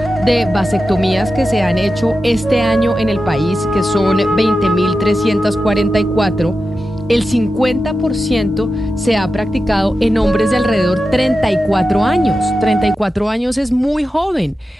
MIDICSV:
0, 0, Header, 1, 3, 480
1, 0, Start_track
1, 0, Tempo, 500000
1, 12428, End_track
2, 0, Start_track
2, 0, Title_t, "Xiao"
2, 0, Program_c, 0, 77
2, 54, Note_on_c, 0, 78, 66
2, 159, Note_on_c, 0, 75, 66
2, 174, Note_off_c, 0, 78, 0
2, 220, Note_on_c, 0, 78, 65
2, 234, Note_off_c, 0, 75, 0
2, 270, Note_on_c, 0, 75, 67
2, 285, Note_off_c, 0, 78, 0
2, 354, Note_on_c, 0, 78, 62
2, 369, Note_off_c, 0, 75, 0
2, 440, Note_on_c, 0, 75, 64
2, 455, Note_off_c, 0, 78, 0
2, 533, Note_on_c, 0, 78, 65
2, 548, Note_off_c, 0, 75, 0
2, 610, Note_on_c, 0, 75, 66
2, 624, Note_off_c, 0, 78, 0
2, 700, Note_on_c, 0, 78, 63
2, 715, Note_off_c, 0, 75, 0
2, 764, Note_on_c, 0, 75, 61
2, 778, Note_off_c, 0, 78, 0
2, 844, Note_on_c, 0, 78, 63
2, 858, Note_off_c, 0, 75, 0
2, 921, Note_on_c, 0, 75, 65
2, 936, Note_off_c, 0, 78, 0
2, 989, Note_on_c, 0, 78, 64
2, 1004, Note_off_c, 0, 75, 0
2, 1075, Note_on_c, 0, 75, 67
2, 1089, Note_off_c, 0, 78, 0
2, 1157, Note_on_c, 0, 78, 61
2, 1172, Note_off_c, 0, 75, 0
2, 1212, Note_on_c, 0, 75, 65
2, 1226, Note_off_c, 0, 78, 0
2, 1296, Note_on_c, 0, 78, 66
2, 1310, Note_off_c, 0, 75, 0
2, 1392, Note_on_c, 0, 75, 68
2, 1407, Note_off_c, 0, 78, 0
2, 1465, Note_on_c, 0, 78, 66
2, 1479, Note_off_c, 0, 75, 0
2, 1526, Note_on_c, 0, 75, 79
2, 1541, Note_off_c, 0, 78, 0
2, 2081, Note_off_c, 0, 75, 0
2, 2337, Note_on_c, 0, 73, 72
2, 3002, Note_off_c, 0, 73, 0
2, 3024, Note_on_c, 0, 68, 65
2, 6180, Note_off_c, 0, 68, 0
2, 9825, Note_on_c, 0, 73, 73
2, 10616, Note_on_c, 0, 75, 69
2, 10631, Note_off_c, 0, 73, 0
2, 11260, Note_on_c, 0, 78, 77
2, 11275, Note_off_c, 0, 75, 0
2, 12428, Note_off_c, 0, 78, 0
2, 12428, End_track
3, 0, Start_track
3, 0, Title_t, "Synth drone"
3, 0, Program_c, 1, 95
3, 0, Note_on_c, 1, 44, 67
3, 0, Note_on_c, 1, 51, 64
3, 10742, Note_off_c, 1, 44, 0
3, 10744, Note_off_c, 1, 51, 0
3, 10753, Note_on_c, 1, 44, 68
3, 10755, Note_on_c, 1, 51, 66
3, 12428, Note_off_c, 1, 44, 0
3, 12428, Note_off_c, 1, 51, 0
3, 12428, End_track
0, 0, End_of_file